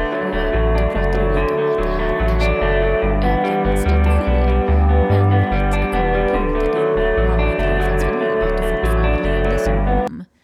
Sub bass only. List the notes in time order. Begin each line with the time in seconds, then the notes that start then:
0.33 D1
0.54 A1
0.95 F#1
1.78 D1
2.20 A1
2.61 F#1
3.02 G1
3.65 G1
3.86 D2
4.27 B1
4.68 D2
5.09 G2
5.51 G1
5.92 E1
6.34 D1
6.96 D1
7.17 A1
7.58 F#1
8.41 D1
8.83 A1
9.24 F#1
9.66 G1